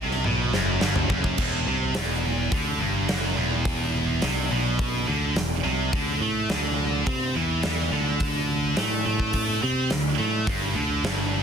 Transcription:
Already playing: C2 C3
0.11 snare
0.24 B1 B2, high tom
0.53 F#1 F#2, snare
0.81 G1 G2, snare
0.96 mid tom
1.09 F#1 F#2, kick
1.24 kick
1.38 E1 E2, kick, crash
1.66 C2 C3
1.94 E1 E2, snare, open hi-hat
2.51 D2 D3, kick, open hi-hat
2.80 G1 G2
3.09 F#2, snare, open hi-hat
3.37 E1 E2
3.65 kick, open hi-hat
4.22 C2 C3, snare, open hi-hat
4.51 B1 B2
4.79 kick, open hi-hat
5.08 D2 D3
5.36 E1 E2, snare, open hi-hat
5.64 C2 C3
5.93 D2 D3, kick, open hi-hat
6.21 A2 A3
6.49 D2 D3, snare, open hi-hat
7.06 C3 C4, kick, open hi-hat
7.35 E2 E3
7.63 E2 E3, snare, open hi-hat
7.91 D2 D3
8.20 kick, open hi-hat
8.77 A2 A3, snare, open hi-hat
9.06 A2 A3
9.20 kick
9.33 kick, open hi-hat
9.63 C3 C4
9.90 D2 D3, snare, open hi-hat
10.19 A2 A3
10.47 G1 G2, kick, open hi-hat
10.74 D2 D3
11.04 G1 G2, snare, open hi-hat

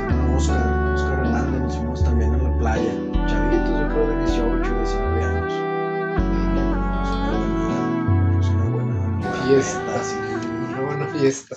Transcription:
Already playing: E3 G3 B3 D4 F#4 G4
0.09 D2 D3 E3 A3 C#4 D4 E4 F#4 C#5 A5
0.47 E3 A3 C#4 D4 F4 F#4
0.57 F#4
0.86 C#4
1.23 E3 A3 C#4 D4 F4
1.33 F#4
2.00 D2
2.75 E3 F#3 B3 D4 E4 F#4 B4 E5
2.82 G3
3.14 E1 E3 D4
3.51 E3 G3 B3 D4 F#4 G4
3.90 D4 E4
4.27 E1 E3 G3 B3 D4 F#5
4.66 G4
5.04 E2
5.41 G4
6.16 F#1 F#2 E3 F#3 A3 C#4 E4 F#4 A4 F#5 C#6
6.54 E3 F#3 A3 C#4 F#4
6.74 C#4
6.93 G3
7.12 A3
7.30 E3 F#3 A3 C#4 E4 F#4
7.68 B2 E3 A3 B3 C#4 E4 B4 A5
7.78 F#4
8.07 F#2
8.64 B2
8.92 F#2
9.19 E3 G3 B3 F#4, downlifter
9.23 D4 F#5
9.79 G4
10.36 E4
10.74 G4
11.12 E4

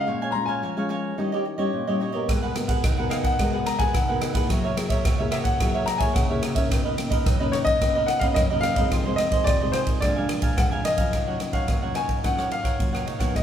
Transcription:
Already playing: G#3 C#4 F4 F5
0.07 A#2 A#4 C#5 F5 G#5
0.22 C#5 F5 G#5
0.31 G#3 A#5 C6, muted cavaquinho stroke
0.35 C#4 F4
0.46 C#5 F5 G#5
0.62 F3 A#4 C#5 F5 G#5
0.77 G#3 C#4 F4 C#5 F5 G#5
0.89 A#4 C#5 F5 G#5
1.18 D#3 G3 C#4 D#4 E4 G4 C#5 D#5
1.32 G4 C#5 D#5
1.45 muted cavaquinho stroke
1.58 G3 C#4 E4 G4 C#5 D#5
1.73 A#2
1.87 G3 C#4 E4 G4 C#5 D#5
2.00 D#4 G4 C#5 D#5
2.13 B3 F#4 G4 A#4 C#5 D#5
2.28 G#3 D#4 G#4 B4 F#5, kick, cross-stick, ride
2.43 G#4 B4 F#5
2.56 B3 F#4 A#4, muted cavaquinho stroke, cross-stick, ride
2.68 G#4 B4 F#5, kick, ride
2.84 D#3 D#4 G#4 B4 F#5, kick, cross-stick, ride
2.97 B3 F#4 G#4 A#4 B4 F#5
3.10 D#4 G#4 B4 F5 F#5, cross-stick, ride
3.24 F#5, kick, ride
3.39 G#3 B3 D#4 F#4 G#4 A#4 B4 F#5, kick, cross-stick, ride
3.53 G#4 B4 F#5
3.66 A#5, muted cavaquinho stroke, cross-stick, ride
3.79 B3 F#4 G#4 A#4 B4 F#5 G#5, kick, ride
3.94 D#3 F#5, kick, cross-stick, ride
4.08 B3 F#4 G#4 A#4 B4 F#5
4.21 D#4 G#4 B4 F#5, cross-stick, ride
4.33 A#3 E4 G#4 B4 F#5, kick, ride
4.49 F#3 F#4 A#4 C#5 E5, kick, cross-stick, ride
4.64 A#4 C#5 E5
4.76 A#3 E4 G#4, muted cavaquinho stroke, cross-stick, ride
4.89 A#4 C#5 E5, kick, ride
5.04 C#3 F#4 A#4 C#5 E5, kick, cross-stick, ride
5.19 A#3 E4 G#4 A#4 C#5 E5
5.31 F#4 A#4 C#5 E5, cross-stick, ride
5.44 F#5, kick, ride
5.60 F#3 A#3 E4 F#4 G#4 A#4 C#5 E5, kick, cross-stick, ride
5.74 A#4 C#5 E5
5.86 A#5, muted cavaquinho stroke, cross-stick, ride
5.98 A#3 E4 G#4 A#4 C#5 E5 G#5, kick, ride
6.14 C#3 F#5, kick, cross-stick, ride
6.29 A#3 E4 G#4 A#4 C#5 E5
6.42 F#4 A#4 C#5 E5, cross-stick, ride
6.55 D#3 A#3 C#4 A#4 C#5 E5, kick, ride
6.70 B2 D#4 A#4 B4 D#5, kick, cross-stick, ride
6.84 A#4 B4 D#5
6.97 D#3 A#3 C#4, muted cavaquinho stroke, cross-stick, ride
7.10 A#4 B4 D#5, kick, ride
7.26 F#2 D#4 A#4 B4 D#5, kick, cross-stick, ride
7.39 D#3 A#3 C#4 A#4 B4 D#5
7.52 D#4 A#4 B4 C#5 D#5, cross-stick, ride
7.65 D#5, kick, ride
7.81 B2 D#3 A#3 C#4 D#4 A#4 B4 D#5, kick, cross-stick, ride
7.95 A#4 B4 D#5
8.06 F#5, muted cavaquinho stroke, cross-stick, ride
8.19 D#3 A#3 C#4 A#4 B4 D#5 F5, kick, ride
8.34 F#2 D#5, kick, cross-stick, ride
8.50 D#3 A#3 C#4 A#4 B4 D#5
8.61 D#4 A#4 B4 F5, cross-stick, ride
8.65 D#5
8.76 D#3 G#3 C4 A#4 B4 D#5, kick, ride
8.91 F2 F4 G#4 C5 D#5, kick, cross-stick, ride
9.05 D#3 G#3 C4 G#4 C5 D#5
9.16 D#3 G#3 D#5, muted cavaquinho stroke, cross-stick, ride
9.31 G#4 C5 D#5, kick, ride
9.44 C3 F4 G#4 C5 D5 D#5, kick, cross-stick, ride
9.60 D#3 G#3 C4 G#4 C5 D#5
9.72 F4 G#4 C5 D#5, cross-stick, ride
9.87 kick, ride
10.00 A#2 F3 G#3 D4 A#4 D5 F5 G#5, kick, cross-stick, ride
10.16 F3 G#3 D4 A#4 F5 G#5
10.29 muted cavaquinho stroke, cross-stick, ride
10.42 A#4 F5 G#5, kick, ride
10.57 F2 F3 G#3 D4 F#5, kick, cross-stick, ride
10.71 A#4 F5 G#5
10.84 D4 A#4 D#5 F5 G#5, cross-stick, ride
10.97 F#3 C#4 F4 A#4 F5 G#5, kick, ride
11.12 D#3 D#4 A#4 C#5 F#5, kick, cross-stick, ride
11.27 F#3 C#4 F4 A#4 C#5 F#5
11.40 F#3 C#4 F4, muted cavaquinho stroke, cross-stick, ride
11.53 A#4 C#5 F5 F#5, kick, ride
11.68 A#2 D#4 A#4 C#5 F#5, kick, cross-stick, ride
11.82 F#3 C#4 F4 A#4 C#5 F#5
11.94 D#4 A#4 C#5 F#5 G#5, cross-stick, ride
12.09 kick, ride
12.23 D#3 F#3 C#4 D#4 F4 A#4 C#5 F#5, kick, cross-stick, ride
12.37 A#4 C#5 F#5, cross-stick
12.50 F5, muted cavaquinho stroke, ride
12.63 A#4 C#5 F#5, kick, cross-stick, ride
12.79 A#2 F#3 C#4 F4, kick, ride
12.93 A#4 C#5 F#5, cross-stick
13.06 D#4 A#4 C#5 F#5, ride
13.19 F#3 B3 D#4 A#4 C#5 F#5, kick, cross-stick, ride
13.34 G#2 F#4 G#4 B4 D#5 F#5, kick, cross-stick, ride

